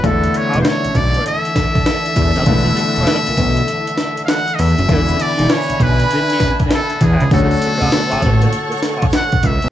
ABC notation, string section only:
X:1
M:4/4
L:1/8
Q:"Swing 16ths" 1/4=99
K:Emix
V:1 name="String section"
[E,DAe]8- | [E,DAe]8 | [Degb]8 | [Acfc']8 |]